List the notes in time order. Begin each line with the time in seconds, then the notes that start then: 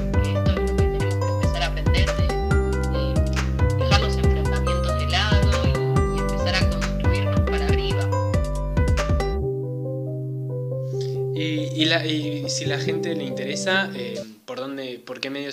Already playing: G1 G3 G4 B4 D5
0.14 G2 B4, kick
0.24 closed hi-hat
0.35 D5
0.46 B1, kick
0.57 G4, cross-stick
0.67 closed hi-hat
0.78 G1 G4, kick, closed hi-hat
1.00 G2 B4, closed hi-hat
1.11 closed hi-hat
1.21 C5 B5
1.43 G1 D5, kick, cross-stick, closed hi-hat
1.54 closed hi-hat
1.65 closed hi-hat
1.86 G1 B4, kick
1.97 kick, closed hi-hat
2.08 G#1 D5, clap, closed hi-hat
2.19 G1, kick
2.29 G4 G5, cross-stick, closed hi-hat
2.40 D2
2.50 C2 C3 C4 D#4 G4 F6, kick, closed hi-hat
2.73 B4, closed hi-hat
2.83 closed hi-hat
2.94 C5
3.16 C2 D#5, kick, closed hi-hat
3.27 closed hi-hat
3.37 clap
3.59 G2 B4, kick
3.70 closed hi-hat
3.80 D#2 C5
3.91 C2, kick
4.02 G4, cross-stick
4.13 closed hi-hat
4.24 C2 G4, kick, closed hi-hat
4.45 C2 B4, closed hi-hat
4.56 closed hi-hat
4.67 C5 D#6
4.88 D#2 D#5, closed hi-hat
4.99 closed hi-hat
5.10 closed hi-hat
5.32 C2 B4, kick
5.42 D#2, kick, closed hi-hat
5.53 C5, clap, closed hi-hat
5.64 C3, kick
5.74 C3 C4 D#4 G4, cross-stick, closed hi-hat
5.95 G1 G3 G4 B4 D5 D6, kick, closed hi-hat
6.18 B4, closed hi-hat
6.29 closed hi-hat
6.39 G2 C5
6.50 G1
6.61 G1 D5, kick, closed hi-hat
6.72 closed hi-hat
6.83 clap
7.04 G2 B4, kick
7.15 closed hi-hat
7.26 D5
7.37 B1, kick
7.47 G4, cross-stick
7.58 closed hi-hat
7.69 G1 G4, kick, closed hi-hat
7.90 G2 B4, closed hi-hat
8.01 closed hi-hat
8.12 C5 B5
8.34 G1 D5, kick, cross-stick, closed hi-hat
8.44 closed hi-hat
8.55 closed hi-hat
8.77 G1 B4, kick
8.88 kick, closed hi-hat
8.98 G#1 D5, clap, closed hi-hat
9.09 G1, kick
9.20 G4 G5, cross-stick, closed hi-hat
9.31 D2
9.40 C3 C4 D#4 G4
9.63 B4, closed hi-hat
9.74 closed hi-hat
9.85 C5
10.06 D#5, closed hi-hat
10.17 closed hi-hat
10.49 B4
10.60 closed hi-hat
10.71 C5
10.93 G4
11.03 closed hi-hat
11.14 G4, closed hi-hat
11.36 B4, closed hi-hat
11.47 closed hi-hat
11.58 C5
11.79 D#5, closed hi-hat
11.90 closed hi-hat
12.01 closed hi-hat
12.22 B4
12.33 closed hi-hat
12.44 C5, clap, closed hi-hat
12.64 C3 C4 D#4 G4, closed hi-hat
12.85 G3 G4 B4 D5, closed hi-hat
13.09 B4, closed hi-hat
13.19 closed hi-hat
13.30 C5
13.52 D5, closed hi-hat
13.63 closed hi-hat
13.73 clap
13.95 B4
14.06 closed hi-hat
14.16 D5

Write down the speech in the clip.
que, esto es lo que tenemos que empezar a aprender de, dejar los enfrentamientos de lado y empezar a construirnos para arriba Y, y, la, y si la gente le interesa, eh, ¿por, dónde, ¿por qué medio